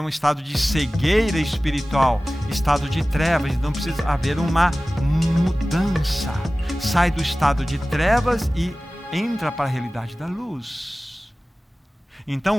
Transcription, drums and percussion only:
0.55 kick loud
0.55 shekere soft
0.69 high tom soft
0.79 closed hi-hat medium
0.79 ride medium
0.79 shekere loud
0.94 mid tom medium
0.94 shekere soft
1.04 kick loud
1.04 shekere soft
1.18 claves medium
1.28 closed hi-hat medium
1.28 high tom soft
1.28 ride medium
1.28 shekere medium
1.43 shekere soft
1.53 kick loud
1.53 shekere soft
1.67 shekere soft
1.78 closed hi-hat medium
1.78 ride medium
1.78 shekere loud
1.92 high tom soft
1.92 shekere soft
2.02 kick loud
2.02 cross-stick loud
2.02 shekere medium
2.27 closed hi-hat medium
2.27 ride medium
2.27 shekere medium
2.41 mid tom medium
2.41 shekere soft
2.51 kick loud
2.51 high tom soft
2.51 claves medium
2.51 shekere medium
2.76 closed hi-hat loud
2.76 ride medium
2.76 shekere medium
2.90 mid tom medium
2.90 shekere soft
3.01 kick loud
3.01 shekere medium
3.15 high tom soft
3.25 closed hi-hat medium
3.25 ride medium
3.25 shekere loud
3.39 shekere soft
3.50 kick loud
3.50 shekere soft
3.65 shekere soft
3.74 closed hi-hat medium
3.74 high tom soft
3.74 ride medium
3.74 shekere medium
3.89 claves medium
3.89 shekere soft
3.99 kick loud
3.99 cross-stick loud
3.99 shekere medium
4.23 closed hi-hat loud
4.23 mid tom loud
4.23 ride medium
4.23 shekere medium
4.38 high tom soft
4.38 shekere soft
4.48 kick loud
4.48 shekere medium
4.73 closed hi-hat loud
4.73 ride medium
4.73 shekere loud
4.87 mid tom medium
4.87 shekere soft
4.97 kick loud
4.97 high tom soft
4.97 shekere medium
5.22 closed hi-hat loud
5.22 ride medium
5.22 claves medium
5.22 shekere loud
5.37 shekere soft
5.46 kick loud
5.46 shekere medium
5.61 high tom soft
5.61 shekere soft
5.71 closed hi-hat medium
5.71 ride medium
5.71 shekere loud
5.87 shekere soft
5.96 kick loud
5.96 cross-stick loud
5.96 shekere medium
6.20 closed hi-hat medium
6.20 high tom soft
6.20 ride medium
6.20 shekere medium
6.33 mid tom medium
6.33 shekere soft
6.45 kick loud
6.45 shekere medium
6.59 claves medium
6.69 closed hi-hat medium
6.69 ride medium
6.69 shekere medium
6.84 mid tom medium
6.84 high tom soft
6.84 shekere soft
6.94 kick loud
6.94 shekere medium
7.18 closed hi-hat loud
7.18 ride medium
7.18 shekere loud
7.33 shekere soft
7.43 kick loud
7.43 high tom soft
7.43 shekere medium
7.58 shekere soft
7.68 closed hi-hat medium
7.68 ride medium
7.68 shekere medium
7.83 shekere soft
7.92 kick loud
7.92 cross-stick loud
7.92 claves medium
7.92 shekere medium
8.07 high tom soft
8.17 closed hi-hat loud
8.17 mid tom medium
8.17 ride medium
8.17 shekere loud
8.31 shekere soft
8.42 kick loud
8.42 floor tom loud

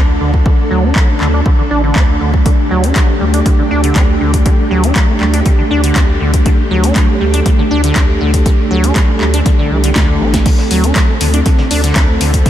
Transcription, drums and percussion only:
0.34 kick medium
0.46 kick loud
0.96 kick loud
0.96 clap loud
1.21 clap medium
1.46 kick loud
1.96 kick loud
1.96 clap loud
2.34 kick medium
2.46 kick loud
2.46 closed hi-hat soft
2.84 closed hi-hat medium
2.96 kick loud
2.96 clap loud
2.96 closed hi-hat soft
3.34 closed hi-hat medium
3.46 kick loud
3.46 closed hi-hat soft
3.84 closed hi-hat medium
3.96 kick loud
3.96 clap loud
3.96 closed hi-hat soft
4.34 kick medium
4.34 closed hi-hat medium
4.46 kick loud
4.46 closed hi-hat soft
4.84 closed hi-hat medium
4.96 kick loud
4.96 clap loud
4.96 closed hi-hat soft
5.21 clap medium
5.34 closed hi-hat medium
5.46 kick loud
5.46 closed hi-hat soft
5.84 closed hi-hat medium
5.96 kick loud
5.96 clap loud
5.96 closed hi-hat soft
6.34 kick medium
6.34 closed hi-hat medium
6.46 kick loud
6.46 closed hi-hat soft
6.84 closed hi-hat medium
6.96 kick loud
6.96 clap loud
6.96 closed hi-hat soft
7.34 closed hi-hat medium
7.46 kick loud
7.46 closed hi-hat medium
7.84 closed hi-hat medium
7.96 kick loud
7.96 clap loud
7.96 closed hi-hat medium
8.34 kick medium
8.34 closed hi-hat medium
8.46 kick loud
8.46 closed hi-hat medium
8.84 closed hi-hat medium
8.96 kick loud
8.96 clap loud
8.96 closed hi-hat medium
9.21 clap medium
9.34 closed hi-hat medium
9.46 kick loud
9.46 closed hi-hat medium
9.84 closed hi-hat medium
9.96 kick loud
9.96 snare loud
9.96 clap loud
9.96 closed hi-hat medium
10.34 kick medium
10.34 snare medium
10.34 closed hi-hat medium
10.46 kick loud
10.46 closed hi-hat soft
10.46 closed hi-hat medium
10.46 crash medium
10.58 snare medium
10.71 closed hi-hat medium
10.71 open hi-hat loud
10.84 closed hi-hat medium
10.96 kick loud
10.96 snare loud
10.96 clap loud
10.96 closed hi-hat soft
10.96 closed hi-hat medium
11.20 closed hi-hat medium
11.20 open hi-hat loud
11.34 closed hi-hat medium
11.46 kick loud
11.46 closed hi-hat medium
11.58 snare soft
11.71 open hi-hat loud
11.71 open hi-hat medium
11.84 closed hi-hat medium
11.96 kick loud
11.96 snare loud
11.96 clap loud
11.96 closed hi-hat medium
12.20 snare soft
12.20 closed hi-hat medium
12.20 open hi-hat loud
12.34 kick medium
12.34 closed hi-hat medium
12.45 kick loud
12.45 closed hi-hat medium
12.45 closed hi-hat soft

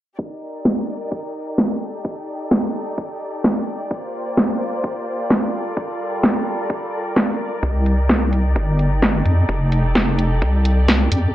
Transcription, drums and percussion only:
0.19 kick loud
0.65 kick loud
0.65 snare loud
1.12 kick loud
1.58 kick loud
1.58 snare loud
2.05 kick loud
2.51 kick loud
2.51 snare loud
2.98 kick loud
3.44 kick loud
3.44 snare loud
3.91 kick loud
4.37 kick loud
4.37 snare loud
4.84 kick loud
5.30 kick loud
5.30 snare loud
5.77 kick loud
6.23 kick loud
6.23 snare loud
6.70 kick loud
7.16 kick loud
7.16 snare loud
7.63 kick loud
7.86 closed hi-hat medium
8.09 kick loud
8.09 snare loud
8.33 closed hi-hat medium
8.56 kick loud
8.79 closed hi-hat medium
9.02 kick loud
9.02 snare loud
9.02 closed hi-hat medium
9.26 closed hi-hat medium
9.49 kick loud
9.72 closed hi-hat medium
9.95 kick loud
9.95 snare loud
10.19 closed hi-hat loud
10.42 kick loud
10.65 closed hi-hat loud
10.88 kick loud
10.88 snare loud
10.88 closed hi-hat medium
11.12 closed hi-hat loud

